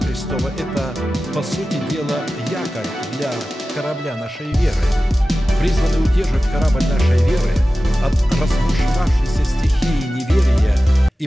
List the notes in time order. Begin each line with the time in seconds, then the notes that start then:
Already playing: D3 G3 A3 F#4, riser
0.01 E1 G3 E4 F#4 A4 D5 F#5, kick, snare, closed hi-hat
0.20 closed hi-hat
0.30 E1 G3 E4 F#4 A4 D5 F#5
0.39 kick, snare, closed hi-hat
0.58 E1 G3 E4 F#4 A4 D5, closed hi-hat
0.68 E5
0.77 kick, snare, closed hi-hat
0.96 E2 G3 E4 F#4 A4 B4 D5, closed hi-hat
1.15 kick, snare, closed hi-hat
1.24 D1 C4 E4 F#4 A4 C5 D5, closed hi-hat
1.33 E3 C4, closed hi-hat
1.52 D1 C4 E4 F#4 A4 D5 E5, kick, snare, closed hi-hat
1.71 snare, closed hi-hat
1.81 D1 C4 E4 F#4 A4 D5
1.90 E5, kick, snare, closed hi-hat
2.09 D1 C4 E4 F#4 A4 D5, snare, closed hi-hat
2.19 F#5
2.28 C4 E4 F#4 A4 D5 E5, kick, snare, closed hi-hat
2.47 snare, closed hi-hat
2.56 D1 C4 E4 F#4 A4 D5
2.65 E5, kick, snare, closed hi-hat
2.75 closed hi-hat
2.84 D1 C4 E4 F#4 A4 D5, snare, closed hi-hat
2.94 F#5
3.03 D1 C4 E4 F#4 A4 D5 E5, kick, snare, closed hi-hat
3.13 snare
3.22 snare, closed hi-hat
3.32 D1 C4 E4 F#4 A4 D5, snare
3.41 D1 C4 E4 F#4 A4 D5 E5, kick, snare, closed hi-hat
3.51 snare
3.60 snare, closed hi-hat
3.69 D1 C4 E4 F#4 A4 D5, snare
3.79 E5
3.98 E5
4.16 E5
4.35 E5, high tom
4.45 mid tom
4.54 E1 D3 G3 A3 E4 F#4 A4 D5 F#5, kick, closed hi-hat, crash, sub drop
4.73 closed hi-hat
4.83 E1 G3 E4 F#4 A4 D5
4.92 F#5, closed hi-hat
5.11 E1 G3 E4 F#4 D5, kick, closed hi-hat
5.14 closed hi-hat
5.17 G5, closed hi-hat
5.30 snare, closed hi-hat
5.48 E1 G3 E4 F#4 A4 D5 G5, closed hi-hat
5.68 snare, closed hi-hat
5.77 E1 G3 E4 F#4 A4 D5 E5
5.86 closed hi-hat
5.90 closed hi-hat
5.93 closed hi-hat
6.05 G3 E4 F#4 A4 D5 F#5, kick, closed hi-hat
6.24 closed hi-hat
6.34 E1 G3 E4 F#4 A4 D5 F#5, kick
6.43 closed hi-hat
6.62 E1 G3 E4 F#4 A4 D5, kick, closed hi-hat
6.65 closed hi-hat
6.68 E5, closed hi-hat
6.80 snare, closed hi-hat
6.99 E2 G3 E4 F#4 A4 B4 D5, closed hi-hat
7.18 closed hi-hat
7.28 D1 C4 E4 F#4 A4 C5 D5
7.37 C3 F#3 E4, closed hi-hat
7.41 closed hi-hat
7.44 closed hi-hat
7.56 D1 C4 E4 F#4 A4 D5 A5, kick, closed hi-hat
7.75 closed hi-hat
7.85 D1 C4 E4 F#4 A4 D5
7.94 A5, closed hi-hat
8.13 D1 C4 E4 F#4 A4 D5, kick, closed hi-hat
8.16 closed hi-hat
8.19 B5, closed hi-hat
8.32 snare, closed hi-hat
8.50 D1 C4 E4 F#4 A4 D5 B5, closed hi-hat
8.69 snare, closed hi-hat
8.79 D1 C4 E4 F#4 A4 D5 F#5
8.88 closed hi-hat
8.91 closed hi-hat
8.94 closed hi-hat
9.07 D1 C4 E4 F#4 A4 D5 A5, kick, closed hi-hat
9.26 closed hi-hat
9.36 D1 C4 E4 F#4 A4 D5 A5, kick
9.45 closed hi-hat
9.63 D1 C4 E4 F#4 D5, kick, closed hi-hat
9.67 closed hi-hat
9.70 F#5, closed hi-hat
9.82 snare, closed hi-hat
10.01 F#5, closed hi-hat
10.20 closed hi-hat
10.30 C2 C4 E4 G4 B4 D5 E5
10.39 B4, closed hi-hat
10.42 closed hi-hat
10.45 closed hi-hat
10.58 C2 C4 E4 G4 B4 E5 G5, kick, closed hi-hat
10.77 closed hi-hat
10.86 C2 C4 E4 G4 B4 E5
10.96 G5, closed hi-hat